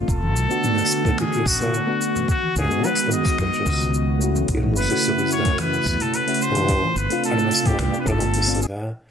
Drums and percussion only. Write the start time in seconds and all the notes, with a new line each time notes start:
0.08 kick, shaker
0.23 high conga
0.36 shaker
0.51 shaker
0.64 shaker
0.78 shaker
0.91 shaker
1.05 kick, shaker
1.18 finger snap, high conga, shaker
1.33 shaker
1.46 kick, shaker
1.60 low conga, shaker
1.74 shaker
2.02 shaker
2.16 high conga, low conga, shaker
2.28 kick, shaker
2.42 high conga
2.57 shaker
2.71 shaker
2.84 shaker
2.98 shaker
3.12 shaker
3.25 kick, shaker
3.38 finger snap, kick, shaker
3.53 shaker
3.66 kick, shaker
3.81 low conga, shaker
3.94 shaker
4.22 shaker
4.35 high conga, low conga, shaker
4.48 kick, open hi-hat, shaker
4.63 high conga
4.76 shaker
4.90 open hi-hat, shaker
5.03 open hi-hat, shaker
5.18 shaker
5.31 open hi-hat, shaker
5.45 kick, open hi-hat, shaker
5.58 finger snap, open hi-hat, high conga, shaker
5.73 shaker
5.86 kick, shaker
6.00 open hi-hat, low conga, shaker
6.14 open hi-hat, shaker
6.28 open hi-hat
6.34 open hi-hat
6.42 shaker
6.55 open hi-hat, high conga, low conga, shaker
6.68 kick, open hi-hat, shaker
6.82 high conga
6.97 shaker
7.10 open hi-hat, shaker
7.24 open hi-hat, shaker
7.39 shaker
7.51 open hi-hat, shaker
7.65 kick, open hi-hat, shaker
7.79 finger snap, kick, open hi-hat, shaker
7.94 shaker
8.06 kick, shaker
8.20 open hi-hat, low conga, shaker
8.34 open hi-hat, shaker
8.48 open hi-hat
8.55 open hi-hat
8.62 shaker